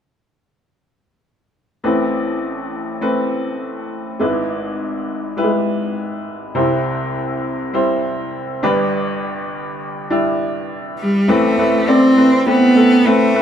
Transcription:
1.84 upright piano A1 A2 A3 C4 B4
3.01 upright piano A3 C4 B4
4.19 upright piano G#1 G#2 G#3 E4 B4
5.37 upright piano G3 E4 B4
5.43 upright piano G#3
6.55 upright piano C2 C3 G3 E4 C5
7.74 upright piano G3 E4 C5
8.63 upright piano G1 G2 G3 D4 B4
10.10 upright piano G3 D4 E4
10.99 cello G3
11.28 upright piano A1 A2 A3 C4 B4, cello A3
11.58 upright piano A3 C4 B4
11.87 upright piano A3 C4 D5, cello C4
12.17 upright piano A3 C4 B4
12.46 upright piano A3 C4 B4, cello B3
12.76 upright piano A3 C4 A4
13.05 upright piano A3 C4 B4, cello A3
13.34 upright piano A3 C4 B4

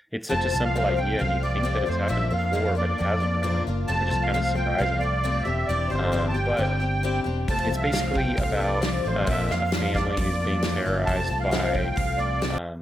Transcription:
0.29 fingered electric bass F1, twelve-string acoustic guitar F2 C3 F3 A3 C4 F4, accordion A5
0.52 fingered electric bass C2, twelve-string acoustic guitar F3 A3 C4 F4
0.65 accordion F5
0.75 twelve-string acoustic guitar F2 C3 F3 A3 C4 F4
0.97 twelve-string acoustic guitar F3 A3 C4 F4, accordion G5
1.19 fingered electric bass C2, twelve-string acoustic guitar F3 A3 C4 F4, accordion F5
1.42 twelve-string acoustic guitar F3 A3 C4 F4, accordion D5
1.63 twelve-string acoustic guitar F2 C3 F3 A3 C4 F4
1.86 fingered electric bass F2, twelve-string acoustic guitar F3 A3 C4 F4, accordion C5
2.08 fingered electric bass A#1, twelve-string acoustic guitar A#2 F3 A#3 D4 F4, accordion E5
2.30 fingered electric bass F2, twelve-string acoustic guitar A#3 D4 F4, accordion F5
2.53 twelve-string acoustic guitar A#2 F3 A#3 D4 F4
2.75 twelve-string acoustic guitar A#3 D4 F4, accordion D5
2.98 fingered electric bass F2, twelve-string acoustic guitar F3 A#3 D4 F4
3.20 twelve-string acoustic guitar A#3 D4 F4
3.43 twelve-string acoustic guitar A#2 F3 A#3 D4 F4
3.67 fingered electric bass F#1, twelve-string acoustic guitar A#3 D4 F4
3.87 fingered electric bass F1, twelve-string acoustic guitar F2 C3 F3 A3 C4 F4, accordion A5
4.11 fingered electric bass C2, twelve-string acoustic guitar F3 A3 C4 F4
4.22 accordion F5
4.34 twelve-string acoustic guitar F2 C3 F3 A3 C4 F4
4.55 twelve-string acoustic guitar F3 A3 C4 F4, accordion G5
4.77 fingered electric bass C2, twelve-string acoustic guitar F3 A3 C4, accordion F5
4.81 twelve-string acoustic guitar F4
4.99 twelve-string acoustic guitar C4 F4, accordion D5
5.03 twelve-string acoustic guitar F3 A3
5.24 twelve-string acoustic guitar F2 C3 F3 A3 C4 F4
5.43 fingered electric bass E1, twelve-string acoustic guitar D4 G4, accordion E5
5.47 twelve-string acoustic guitar C4
5.67 fingered electric bass E1, twelve-string acoustic guitar E3 C4 D4 G4, accordion D5
5.88 fingered electric bass G1, twelve-string acoustic guitar D4 G4, accordion C5
5.93 twelve-string acoustic guitar C4
6.12 twelve-string acoustic guitar E3 C4 D4 G4
6.29 accordion G5 A5
6.34 twelve-string acoustic guitar C4 D4 G4
6.57 fingered electric bass G1, twelve-string acoustic guitar E3 C4 D4 G4
6.80 twelve-string acoustic guitar C4 D4 G4
7.03 twelve-string acoustic guitar E3 C4 D4 G4
7.24 fingered electric bass E1, twelve-string acoustic guitar C4 D4 G4
7.48 fingered electric bass F1, twelve-string acoustic guitar F2 C3 F3 A3 C4 F4, accordion A5, kick, open hi-hat
7.70 fingered electric bass C2, twelve-string acoustic guitar F3 A3 C4 F4
7.75 accordion E5
7.83 accordion F5
7.92 twelve-string acoustic guitar F2 C3 F3 A3 C4 F4, snare, open hi-hat
8.14 twelve-string acoustic guitar F3 A3 C4 F4, accordion G5, kick
8.37 fingered electric bass C2, twelve-string acoustic guitar F3 A3 C4 F4, accordion F5, kick, open hi-hat
8.54 accordion E5
8.60 twelve-string acoustic guitar F3 A3 C4 F4, accordion D5
8.82 twelve-string acoustic guitar F2 C3 F3 A3 C4 F4, snare, open hi-hat
9.05 fingered electric bass A1, twelve-string acoustic guitar F3 A3 C4 F4, accordion C5
9.26 fingered electric bass A#1, twelve-string acoustic guitar A#2 F3 A#3 D4 F4, accordion E5, kick, open hi-hat
9.49 fingered electric bass F2, twelve-string acoustic guitar A#3 D4 F4, accordion F5, snare
9.72 twelve-string acoustic guitar A#2 F3 A#3 D4 F4, snare, open hi-hat
9.94 twelve-string acoustic guitar A#3 D4 F4, accordion D5, kick, snare
10.17 fingered electric bass F2, twelve-string acoustic guitar F3 A#3 D4 F4, kick, open hi-hat
10.40 twelve-string acoustic guitar A#3 D4 F4
10.62 twelve-string acoustic guitar A#2 F3 A#3 D4 F4, snare, open hi-hat
10.86 fingered electric bass G1, twelve-string acoustic guitar A#3 D4 F4
11.06 fingered electric bass F1, twelve-string acoustic guitar F2 C3 F3 A3 C4 F4, accordion A5, kick, open hi-hat
11.30 fingered electric bass C2, twelve-string acoustic guitar F3 A3 C4 F4
11.40 accordion F5
11.51 twelve-string acoustic guitar F2 C3 F3 A3 C4 F4, snare, open hi-hat
11.73 twelve-string acoustic guitar F3 A3 C4 F4, accordion G5, kick
11.91 accordion G5
11.95 fingered electric bass C2, twelve-string acoustic guitar F3 A3 C4 F4, accordion F5, kick, open hi-hat
12.18 twelve-string acoustic guitar F3 A3 C4 F4, accordion D5
12.42 twelve-string acoustic guitar F2 C3 F3 A3 C4 F4, snare, open hi-hat

